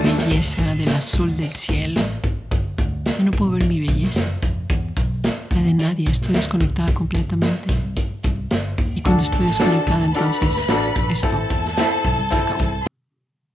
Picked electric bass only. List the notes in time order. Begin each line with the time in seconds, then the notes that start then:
0.04 D#2
0.31 D2
0.59 A1
1.13 C2
1.28 D2
1.55 muted picked electric bass stroke
1.69 D2
1.96 A1
2.24 G#1
2.51 G1
2.79 D2
3.33 A1
3.47 B1
3.74 muted picked electric bass stroke
3.88 B1
4.14 F#1
4.42 F1
4.70 E2
4.97 B1
5.51 D2
5.64 E2
5.78 E3
6.07 B1
6.33 D2
6.61 C#2
6.88 C2
7.15 G1
7.69 B1
7.84 C2
8.11 muted picked electric bass stroke
8.24 C2
8.52 G1
8.79 D#2
9.05 D2
9.33 A1
9.87 C2
10.02 D2
10.28 muted picked electric bass stroke
10.42 D2
10.69 A1
10.96 A#1
11.23 A1
11.50 E2
12.04 B1
12.18 C2
12.45 muted picked electric bass stroke
12.60 C2